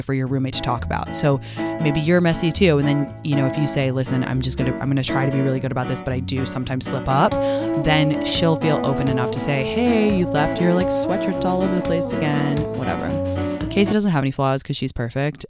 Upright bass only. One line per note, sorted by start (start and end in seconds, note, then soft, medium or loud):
0.27 0.58 A1 medium
0.78 1.09 E2 medium
1.30 1.74 A1 medium
2.02 2.33 A1 medium
2.54 2.86 E2 medium
3.07 3.50 A1 medium
3.80 4.11 A1 medium
4.32 4.63 C#2 medium
4.84 5.27 A1 medium
5.55 5.87 A1 medium
6.09 6.40 F#2 medium
6.62 7.04 A1 medium
7.35 7.65 A1 medium
7.85 8.16 E2 medium
8.36 8.79 A1 medium
9.08 9.38 A1 medium
9.59 9.90 E2 medium
10.12 10.55 A1 medium
10.83 11.14 A1 medium
11.34 11.65 C#2 medium
11.84 12.28 A1 medium
12.57 12.88 A1 medium
13.08 13.40 F#2 medium
13.61 13.93 A1 medium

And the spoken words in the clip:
for your roommate to talk about. So maybe you're messy too. And then, you know, if you say, listen, I'm just going to, I'm going to try to be really good about this, but I do sometimes slip up, then she'll feel open enough to say, hey, you left your like sweatshirts all over the place again, whatever. Casey doesn't have any flaws because she's perfect.